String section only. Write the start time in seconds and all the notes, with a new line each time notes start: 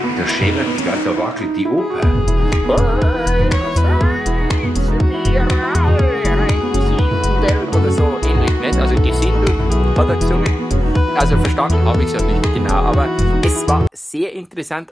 Already playing: A3 F#4
0.05 D#3 B3
2.03 E3 G#3 B3 F#4
6.00 C#3 A3
7.98 D#3 B3
9.97 E3 F#3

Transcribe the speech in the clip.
da schäbert die ganze, da wackelt die Oper. Ihr seid mir alle ein Gesindel oder so ähnlich, nicht? Also Gesindel hat er gesungen. Also verstanden habe ich es ja nicht genau, aber es war sehr interessant.